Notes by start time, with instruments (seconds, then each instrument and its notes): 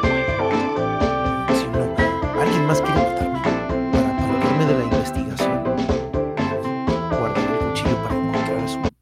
Already playing: string section D5 D6
0.03 fingered electric bass C2, upright piano C3 A3 C4 E4 G4 C5, hollow-body jazz guitar C4, tenor saxophone C5, kick, snare, closed hi-hat
0.28 fingered electric bass G1, hollow-body jazz guitar E4, kick, closed hi-hat
0.38 upright piano A3 C4 E4 G4 C5, tenor saxophone A4
0.51 clean electric guitar C4 E4 A4 C5, hollow-body jazz guitar D4, finger snap, snare, closed hi-hat
0.75 fingered electric bass A1, upright piano A3 C4 E4 G4 C5, tenor saxophone G4, closed hi-hat
0.99 fingered electric bass C2, upright piano A3 C4 E4 G4 D5, kick, snare, closed hi-hat
1.24 hollow-body jazz guitar C4, kick, closed hi-hat
1.37 fingered electric bass B1
1.48 fingered electric bass B1, upright piano A3 C4 E4 G4 C5, clean electric guitar C4 E4 A4 C5, hollow-body jazz guitar E4, finger snap, snare, closed hi-hat
1.66 string section F4 F5
1.73 fingered electric bass E1, upright piano A3 C4 E4 G4 C5, string section G4 G5, kick, closed hi-hat
1.81 string section A4 A5
1.89 string section B4 B5
1.97 fingered electric bass F1, upright piano A3 C4 E4 F4 C5, tenor saxophone E4, hollow-body jazz guitar F4, string section C5 C6, kick, snare, closed hi-hat
2.22 fingered electric bass C2, tenor saxophone D4, hollow-body jazz guitar E4, kick, closed hi-hat
2.34 upright piano A3 C4 E4 F4 A4, tenor saxophone E4
2.46 clean electric guitar C4 E4 A4 C5, hollow-body jazz guitar D4, finger snap, snare, closed hi-hat
2.70 fingered electric bass D2, upright piano A3 C4 E4 F4 C5, closed hi-hat
2.83 tenor saxophone G4
2.95 fingered electric bass C2, upright piano A3 C4 E4 F4 C5, tenor saxophone F4, kick, snare, closed hi-hat
3.20 hollow-body jazz guitar C4, kick, closed hi-hat
3.32 fingered electric bass C2, tenor saxophone E4, snare
3.44 fingered electric bass A#1, upright piano A3 C4 E4 F4 G4, clean electric guitar C4 E4 A4 C5, tenor saxophone D4, hollow-body jazz guitar E4, finger snap, snare, closed hi-hat
3.69 fingered electric bass B1, upright piano A3 C4 E4 F4 C5, tenor saxophone C4, kick, closed hi-hat
3.92 fingered electric bass C2, upright piano C3 B3 C4 E4 G4 C5, hollow-body jazz guitar C4, string section E5 E6, kick, snare, closed hi-hat
4.17 fingered electric bass G1, hollow-body jazz guitar E4, kick, closed hi-hat
4.29 upright piano B3 C4 E4 G4 B4
4.42 clean electric guitar G3 C4 E4 B4, hollow-body jazz guitar D4, finger snap, snare, closed hi-hat
4.66 fingered electric bass B1, upright piano B3 C4 E4 G4 C5, closed hi-hat
4.91 fingered electric bass D2, upright piano B3 C4 E4 G4 C5, kick, snare, closed hi-hat
5.16 hollow-body jazz guitar C4, kick, closed hi-hat
5.28 fingered electric bass C2, snare
5.39 clean electric guitar G3 C4 E4 B4, upright piano B3 C4 E4 G4 D5, hollow-body jazz guitar E4, finger snap
5.52 fingered electric bass C2
5.65 fingered electric bass A#1, upright piano B3 C4 E4 G4 C5
5.77 fingered electric bass B1, snare
5.88 fingered electric bass C2, upright piano C3 A3 E4 G4 C5, hollow-body jazz guitar C4, kick, snare, closed hi-hat
6.13 fingered electric bass D2, upright piano A3 E4 G4 C5, hollow-body jazz guitar D4, kick, closed hi-hat
6.37 fingered electric bass G1, clean electric guitar C4 E4 A4 C5, hollow-body jazz guitar E4, finger snap, snare, closed hi-hat
6.50 upright piano A3 E4 G4 C5
6.63 fingered electric bass C3, tenor saxophone C4, closed hi-hat
6.87 fingered electric bass E2, upright piano A3 E4 G4 C5, tenor saxophone E4, kick, snare, closed hi-hat
7.10 upright piano A3 E4 G4 C5, tenor saxophone D4, hollow-body jazz guitar E4, kick, closed hi-hat
7.25 fingered electric bass C2, snare
7.35 fingered electric bass B1, clean electric guitar C4 E4 A4 C5, hollow-body jazz guitar D4, finger snap, snare, closed hi-hat
7.49 upright piano A3 E4 G4 A4
7.60 fingered electric bass G1, hollow-body jazz guitar C4, kick, closed hi-hat
7.74 fingered electric bass G#1
7.84 fingered electric bass A1, upright piano A2 A3 C4 E4 C5, hollow-body jazz guitar A3, tenor saxophone E4, kick, snare, closed hi-hat
8.09 upright piano A3 C4 E4 C5, hollow-body jazz guitar C4, tenor saxophone C4, kick, closed hi-hat
8.22 fingered electric bass A1
8.33 clean electric guitar C4 E4 A4 C5, hollow-body jazz guitar E4, finger snap, snare, closed hi-hat
8.47 upright piano A3 C4 E4 C5
8.58 fingered electric bass D2, closed hi-hat
8.83 fingered electric bass C2, tenor saxophone A3, upright piano A3 C4 E4 C5, kick, snare, closed hi-hat